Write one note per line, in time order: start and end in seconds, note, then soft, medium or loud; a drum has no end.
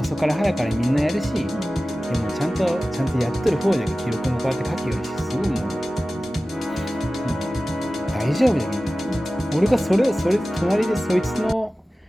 0.00 1.85 G#3 medium
0.00 1.85 C#4 medium
0.00 1.85 D#4 medium
0.00 1.85 E4 medium
0.00 1.86 B4 medium
0.00 high conga medium
0.00 cabasa soft
0.04 closed hi-hat medium
0.18 closed hi-hat soft
0.30 closed hi-hat medium
0.30 cabasa medium
0.44 closed hi-hat soft
0.44 high conga medium
0.44 cabasa soft
0.57 closed hi-hat medium
0.57 cabasa soft
0.71 closed hi-hat soft
0.71 low conga medium
0.71 cabasa soft
0.83 closed hi-hat medium
0.83 cabasa medium
0.97 closed hi-hat medium
0.97 high conga medium
0.97 cabasa soft
1.09 closed hi-hat medium
1.09 high bongo soft
1.09 cabasa soft
1.23 closed hi-hat medium
1.23 low conga medium
1.23 cabasa soft
1.36 closed hi-hat medium
1.36 high conga medium
1.36 cabasa medium
1.49 closed hi-hat soft
1.49 cabasa soft
1.62 closed hi-hat medium
1.62 cabasa soft
1.76 closed hi-hat medium
1.76 high conga medium
1.76 cabasa soft
1.87 6.06 G#3 medium
1.87 6.06 B3 medium
1.87 6.06 D#4 medium
1.87 6.07 F#4 medium
1.87 6.07 A#4 medium
1.87 closed hi-hat medium
1.87 high bongo medium
1.87 cabasa medium
2.03 closed hi-hat soft
2.03 cabasa soft
2.15 closed hi-hat medium
2.15 high conga medium
2.15 cabasa soft
2.29 closed hi-hat medium
2.41 closed hi-hat medium
2.41 cabasa medium
2.55 closed hi-hat medium
2.55 high conga medium
2.55 cabasa soft
2.67 closed hi-hat medium
2.67 cabasa soft
2.81 closed hi-hat soft
2.81 low conga medium
2.81 cabasa soft
2.94 closed hi-hat medium
2.94 high bongo medium
2.94 cabasa medium
3.07 closed hi-hat soft
3.07 high conga medium
3.07 cabasa soft
3.20 closed hi-hat medium
3.20 cabasa soft
3.34 closed hi-hat soft
3.34 low conga medium
3.34 cabasa soft
3.46 closed hi-hat medium
3.46 high conga medium
3.46 cabasa medium
3.61 closed hi-hat medium
3.61 cabasa soft
3.72 closed hi-hat medium
3.72 cabasa soft
3.86 closed hi-hat medium
3.86 high conga medium
3.86 cabasa soft
3.98 closed hi-hat medium
3.98 cabasa medium
4.12 closed hi-hat soft
4.12 high bongo medium
4.12 cabasa soft
4.24 closed hi-hat medium
4.24 high conga medium
4.24 cabasa soft
4.39 closed hi-hat soft
4.51 closed hi-hat medium
4.51 cabasa medium
4.65 closed hi-hat soft
4.65 high conga medium
4.65 cabasa soft
4.77 closed hi-hat medium
4.77 cabasa soft
4.91 closed hi-hat soft
4.91 low conga medium
4.91 cabasa soft
5.04 closed hi-hat medium
5.04 high bongo medium
5.04 cabasa medium
5.18 closed hi-hat medium
5.18 high conga medium
5.18 cabasa soft
5.30 closed hi-hat medium
5.30 high bongo soft
5.30 cabasa soft
5.44 closed hi-hat medium
5.44 low conga medium
5.44 cabasa soft
5.56 closed hi-hat medium
5.56 high conga medium
5.56 cabasa medium
5.70 closed hi-hat soft
5.70 cabasa soft
5.83 closed hi-hat medium
5.83 cabasa soft
5.96 closed hi-hat soft
5.96 high conga medium
5.96 cabasa soft
6.09 closed hi-hat soft
6.09 high bongo medium
6.09 cabasa medium
6.23 closed hi-hat medium
6.23 cabasa soft
6.34 10.27 G#3 medium
6.34 10.27 C#4 medium
6.34 10.27 D#4 medium
6.34 10.28 E4 medium
6.34 10.28 B4 medium
6.34 closed hi-hat medium
6.34 high conga medium
6.34 cabasa soft
6.49 closed hi-hat soft
6.61 closed hi-hat medium
6.61 cabasa medium
6.76 closed hi-hat soft
6.76 high conga medium
6.76 cabasa soft
6.87 closed hi-hat medium
6.87 cabasa soft
7.01 closed hi-hat soft
7.01 low conga medium
7.01 cabasa soft
7.14 closed hi-hat medium
7.14 high bongo soft
7.14 cabasa medium
7.28 closed hi-hat soft
7.28 high conga medium
7.28 cabasa soft
7.41 closed hi-hat medium
7.41 cabasa soft
7.55 closed hi-hat soft
7.55 low conga medium
7.55 cabasa soft
7.67 closed hi-hat medium
7.67 high conga medium
7.67 cabasa medium
7.82 closed hi-hat soft
7.82 cabasa soft
7.94 closed hi-hat medium
7.94 cabasa soft
8.08 closed hi-hat soft
8.08 high conga medium
8.08 cabasa soft
8.20 closed hi-hat medium
8.20 cabasa medium
8.34 closed hi-hat soft
8.34 high bongo medium
8.34 cabasa soft
8.46 closed hi-hat medium
8.46 high conga medium
8.46 cabasa soft
8.60 closed hi-hat soft
8.72 closed hi-hat medium
8.72 cabasa medium
8.87 closed hi-hat soft
8.87 high conga medium
8.87 cabasa soft
8.99 closed hi-hat medium
8.99 cabasa soft
9.12 closed hi-hat medium
9.12 low conga medium
9.12 cabasa soft
9.26 closed hi-hat medium
9.26 cabasa medium
9.39 closed hi-hat soft
9.39 high conga medium
9.39 cabasa soft
9.51 closed hi-hat medium
9.51 high bongo soft
9.51 cabasa soft
9.66 closed hi-hat soft
9.66 low conga medium
9.66 cabasa soft
9.78 closed hi-hat medium
9.78 high conga medium
9.78 cabasa medium
9.92 closed hi-hat soft
9.92 cabasa soft
10.04 closed hi-hat medium
10.04 cabasa soft
10.18 closed hi-hat soft
10.18 high conga medium
10.18 cabasa soft
10.30 11.53 G#3 medium
10.30 11.53 B3 medium
10.30 11.53 D#4 medium
10.30 11.53 F#4 medium
10.30 11.53 A#4 medium
10.30 closed hi-hat soft
10.30 high bongo medium
10.30 cabasa medium
10.44 closed hi-hat soft
10.44 cabasa soft
10.56 closed hi-hat medium
10.56 high conga medium
10.56 cabasa medium
10.70 closed hi-hat medium
10.82 closed hi-hat medium
10.82 cabasa medium
10.96 closed hi-hat soft
10.96 high conga medium
10.96 cabasa soft
11.10 closed hi-hat medium
11.10 cabasa medium
11.23 closed hi-hat soft
11.23 low conga medium
11.23 cabasa soft
11.35 closed hi-hat medium
11.35 high bongo medium
11.35 cabasa loud
11.49 closed hi-hat soft
11.49 high conga medium
11.49 cabasa soft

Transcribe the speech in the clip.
遅から早からみんなやるし、いうん。やもうちゃんとちゃんとやっとる方じゃけ記録もこうやって書きよるしすごいもううんもう大丈夫じゃけみたいな。うん。俺がそれをそれ隣でそいつの